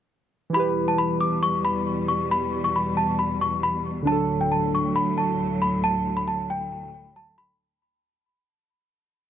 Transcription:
0.50 4.01 E3 medium
0.50 4.03 E4 medium
0.54 4.04 E2 medium
0.54 4.04 B2 medium
0.54 4.04 G3 medium
0.54 4.04 G4 medium
0.54 0.86 B5 loud
0.59 4.06 B4 medium
0.88 0.97 A5 medium
0.98 1.16 B5 medium
1.21 1.38 D6 medium
1.43 1.60 C#6 medium
1.65 2.06 B5 medium
2.08 2.26 C#6 medium
2.31 2.62 B5 loud
2.64 2.73 C#6 medium
2.76 2.93 B5 medium
2.97 3.15 A5 medium
3.19 3.36 B5 medium
3.41 3.59 C#6 medium
3.63 3.81 B5 medium
4.02 7.54 D3 medium
4.02 7.55 D4 medium
4.07 7.57 D2 medium
4.07 7.57 A2 medium
4.07 7.57 F#3 medium
4.07 4.38 A5 loud
4.12 7.59 A4 medium
4.41 4.49 G5 medium
4.52 4.69 A5 medium
4.75 4.92 C#6 medium
4.96 5.13 B5 medium
5.18 5.59 A5 medium
5.62 5.79 B5 medium
5.84 6.15 A5 loud
6.17 6.26 B5 medium
6.28 6.45 A5 medium
6.50 7.12 G5 medium
7.16 7.34 A5 medium
7.38 7.56 B5 medium

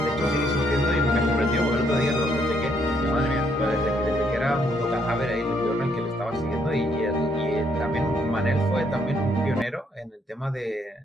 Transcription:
0.00 0.16 D#2 medium
0.00 0.16 D#3 medium
0.00 0.16 G3 medium
0.00 0.16 A#3 medium
0.00 0.15 D#4 medium
0.00 0.16 G4 medium
0.00 0.21 A#4 medium
0.00 0.16 D#5 medium
0.00 0.18 D#6 medium
0.10 0.20 A#5 medium
0.19 1.87 D2 medium
0.19 1.87 D3 medium
0.19 0.34 G#3 medium
0.19 0.99 G#3 medium
0.19 1.89 G#3 medium
0.19 0.34 B3 medium
0.19 1.83 F4 medium
0.19 1.83 G#4 medium
0.19 1.03 B4 medium
0.19 0.99 B4 medium
0.19 0.60 D6 medium
0.19 1.87 F6 medium
0.60 0.92 A#5 medium
0.92 1.03 G#5 medium
1.02 1.17 G#3 medium
1.02 2.69 A#3 medium
1.02 1.18 A#3 medium
1.02 1.83 A#4 soft
1.02 3.61 A#4 medium
1.02 1.44 F5 medium
1.43 1.75 C6 medium
1.77 1.87 A#5 medium
1.86 2.73 D#2 medium
1.86 2.72 D#3 medium
1.86 2.02 G3 medium
1.86 3.58 G3 medium
1.86 2.02 A#3 medium
1.86 2.69 D#4 soft
1.86 2.68 G4 soft
1.86 2.69 D#5 soft
1.86 2.29 D#6 medium
1.86 5.37 D#6 medium
2.28 2.61 C6 medium
2.63 2.71 A#5 soft
2.72 3.54 C#2 medium
2.72 3.55 C#3 medium
2.72 2.88 G3 soft
2.72 3.13 A#3 soft
2.72 3.13 D#4 soft
2.72 2.88 D#4 soft
2.72 3.13 G4 soft
2.72 3.13 D#5 soft
2.72 3.04 A#5 medium
3.06 3.10 F5 medium
3.16 3.58 A#3 soft
3.16 3.58 D#4 soft
3.16 3.58 G4 soft
3.16 3.58 D#5 soft
3.16 3.58 G5 medium
3.58 4.49 C2 soft
3.58 4.49 C3 soft
3.58 4.47 G#3 soft
3.58 3.74 G#3 soft
3.58 4.02 C4 soft
3.58 3.74 D#4 soft
3.58 4.02 D#4 soft
3.58 4.02 G#4 soft
3.58 4.48 C5 soft
3.58 4.02 D#5 soft
3.58 4.02 G#5 medium
4.02 4.48 C4 soft
4.02 4.48 D#4 soft
4.02 4.48 G#4 soft
4.02 4.48 D#5 medium
4.02 4.47 D#5 soft
4.48 6.10 A#1 soft
4.48 6.09 A#2 soft
4.48 5.40 F3 soft
4.48 6.07 A#3 soft
4.48 4.65 A#3 soft
4.48 4.64 D#4 soft
4.48 5.41 F4 soft
4.48 6.06 A#4 soft
4.48 5.40 A#4 soft
4.48 5.39 D#5 soft
4.48 5.84 F5 medium
5.41 6.11 F3 soft
5.41 5.57 A#3 soft
5.41 5.57 D4 soft
5.41 6.11 F4 soft
5.41 6.11 A#4 soft
5.41 6.11 D5 soft
5.41 6.09 D6 soft
6.31 6.68 D#2 medium
6.31 9.52 G3 medium
6.31 9.51 A#3 medium
6.31 6.40 A#3 soft
6.31 9.57 D#4 medium
6.31 7.90 G4 medium
6.31 6.39 G4 soft
6.31 9.52 A#4 medium
6.31 9.52 D#5 medium
6.31 6.40 D#5 medium
6.51 6.60 A#3 soft
6.51 6.61 G4 soft
6.51 6.59 D#5 soft
6.72 7.09 D#2 medium
6.72 6.81 A#3 soft
6.72 6.80 G4 soft
6.72 6.80 D#5 soft
6.92 7.01 A#3 soft
6.92 7.00 G4 soft
6.92 7.01 D#5 soft
7.13 7.49 D#2 medium
7.13 7.50 D#2 medium
7.13 7.22 A#3 soft
7.13 7.21 G4 soft
7.13 7.21 D#5 soft
7.34 7.42 A#3 soft
7.34 7.43 G4 soft
7.34 7.42 D#5 soft
7.54 7.90 D#2 medium
7.54 7.63 A#3 soft
7.54 7.63 G4 soft
7.54 7.62 D#5 soft
7.74 7.82 A#3 soft
7.74 7.83 G4 soft
7.74 7.82 D#5 soft
7.94 8.30 G1 medium
7.94 8.30 G2 medium
7.94 8.02 A#3 medium
7.94 9.53 D#4 medium
7.94 8.03 G4 medium
7.94 8.02 D#5 medium
8.14 8.22 A#3 soft
8.14 8.23 G4 soft
8.14 8.23 D#5 soft
8.34 8.70 G1 medium
8.34 8.71 G2 medium
8.34 8.43 A#3 medium
8.34 8.42 G4 soft
8.34 8.43 D#5 soft
8.55 8.63 A#3 soft
8.55 8.63 G4 medium
8.55 8.63 D#5 soft
8.74 9.11 G1 medium
8.74 9.11 G2 medium
8.74 8.84 A#3 medium
8.74 8.82 G4 medium
8.74 8.83 D#5 soft
8.94 9.04 A#3 medium
8.94 9.02 G4 medium
8.94 9.03 D#5 soft
9.14 9.51 G1 medium
9.14 9.51 G2 medium
9.14 9.24 A#3 medium
9.14 9.22 G4 soft
9.14 9.23 D#5 medium
9.34 9.44 A#3 medium
9.34 9.43 G4 medium
9.34 9.42 D#5 soft
9.54 9.62 G#1 medium
9.54 9.62 G#2 medium
9.54 9.62 G#3 medium
9.54 9.62 C4 medium
9.54 9.62 F4 medium
9.54 9.62 C5 medium
9.54 9.62 F5 medium

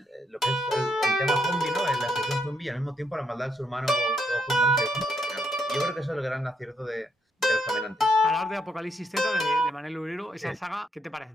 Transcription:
0.42 0.67 B4 medium
0.71 1.03 A4 medium
1.03 1.29 G4 medium
1.28 1.35 B4 medium
1.36 1.43 B4 medium
1.44 1.51 B4 medium
1.52 1.59 B4 soft
1.60 1.65 B4 medium
1.66 1.73 B4 soft
1.75 1.77 B4 medium
1.75 1.85 B4 medium
1.87 1.92 B4 medium
1.94 1.99 B4 medium
2.00 2.07 B4 medium
2.08 2.14 B4 soft
2.16 2.22 B4 medium
2.23 2.30 B4 medium
2.31 2.37 B4 medium
3.88 4.14 D5 medium
4.18 4.47 C5 medium
4.50 4.77 B4 medium
4.77 4.84 D5 medium
4.86 4.92 D5 medium
4.95 5.00 D5 medium
5.01 5.08 D5 soft
5.10 5.15 D5 medium
5.18 5.21 D5 soft
5.23 5.28 D5 medium
5.30 5.35 D5 soft
5.37 5.43 D5 soft
5.44 5.51 D5 soft
5.52 5.58 D5 soft
5.59 5.66 D5 soft
5.70 5.73 D5 medium
5.74 5.79 D5 medium
5.80 5.87 D5 medium
7.43 7.69 C5 medium
7.69 7.78 B4 medium
8.01 8.25 A4 medium
9.17 9.40 C5 medium
9.40 9.70 B4 medium

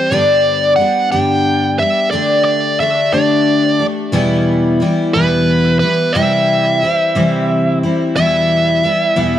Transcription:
0.00 0.10 G3 soft
0.00 0.11 C4 soft
0.00 0.11 G4 soft
0.00 0.12 C5 medium
0.07 0.72 D5 medium
0.11 0.78 G2 medium
0.11 0.79 D3 medium
0.11 0.77 G3 medium
0.11 0.78 B3 medium
0.11 0.80 D4 medium
0.11 0.81 G4 medium
0.76 1.12 G3 soft
0.76 1.11 B3 medium
0.76 1.08 F#5 medium
0.80 1.11 D4 medium
0.80 1.11 G4 medium
1.12 1.80 G2 soft
1.12 1.80 D3 medium
1.12 1.82 G3 medium
1.12 1.80 B3 medium
1.12 1.79 D4 medium
1.12 1.79 G4 medium
1.12 1.81 G5 medium
1.79 2.12 G3 soft
1.79 2.12 B3 soft
1.79 2.12 D4 soft
1.79 2.13 G4 soft
1.79 2.10 E5 medium
2.11 2.78 D3 medium
2.11 2.80 A3 medium
2.11 2.81 D4 medium
2.11 2.82 G4 medium
2.11 2.43 D5 medium
2.45 2.80 D5 medium
2.80 3.13 D3 medium
2.80 3.13 A3 medium
2.80 3.13 D4 medium
2.80 3.11 G4 medium
2.80 3.13 E5 medium
3.12 3.82 D3 medium
3.12 3.81 A3 medium
3.12 3.80 D4 medium
3.12 3.79 G4 medium
3.12 3.85 D5 medium
3.79 4.13 A3 soft
3.79 4.13 D4 soft
3.79 4.14 G4 soft
4.12 4.81 E2 medium
4.12 4.81 B2 medium
4.12 4.80 E3 medium
4.12 4.81 G3 medium
4.12 4.81 B3 medium
4.12 4.82 E4 medium
4.80 5.14 E3 medium
4.80 5.14 G3 medium
4.80 5.14 B3 medium
4.80 5.14 E4 medium
5.14 5.83 E2 soft
5.14 5.83 B2 medium
5.14 5.84 E3 medium
5.14 5.83 G3 medium
5.14 5.81 B3 medium
5.14 5.80 E4 medium
5.14 5.78 B4 medium
5.79 6.15 G3 soft
5.79 6.16 B3 soft
5.79 6.15 E4 soft
5.79 6.16 B4 medium
5.84 6.14 E3 soft
6.13 6.83 C3 medium
6.13 6.80 E3 medium
6.13 6.81 G3 medium
6.13 6.83 C4 medium
6.13 7.78 E5 medium
6.17 6.83 E4 medium
6.82 7.16 E3 soft
6.82 7.15 G3 medium
6.82 7.15 C4 medium
6.82 7.14 E4 medium
7.15 7.84 C3 medium
7.15 7.84 E3 medium
7.15 7.83 G3 medium
7.15 7.83 C4 medium
7.15 7.82 E4 medium
7.83 8.16 G3 soft
7.83 8.17 C4 soft
7.83 8.16 E4 soft
8.15 8.83 E2 medium
8.15 8.84 B2 medium
8.15 8.83 E3 medium
8.15 8.83 G3 medium
8.15 8.84 B3 medium
8.15 8.86 E4 medium
8.15 9.38 E5 loud
8.83 9.16 E3 medium
8.83 9.16 G3 soft
8.83 9.15 B3 medium
8.83 9.15 E4 soft
9.16 9.38 E2 medium
9.16 9.38 B2 medium
9.16 9.38 E3 medium
9.16 9.38 G3 medium
9.16 9.38 B3 medium
9.16 9.38 E4 medium

